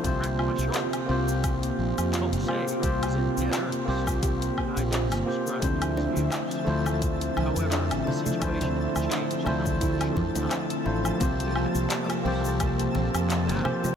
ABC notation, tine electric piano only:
X:1
M:4/4
L:1/8
Q:"Swing 16ths" 1/4=86
K:Cmix
V:1 name="Tine electric piano"
[B,CFGc]3 [B,CFGc]4 [B,CFGc] | [B,CFGc]3 [B,CFGc]4 [B,CFGc] | [F,A,DEc]3 [A,DEFc]4 [A,DEFc] | [F,A,DEc]3 [A,DEFc]4 [A,DEFc] |
[B,CFGc]3 [B,CFGc]4 [B,CFGc] |]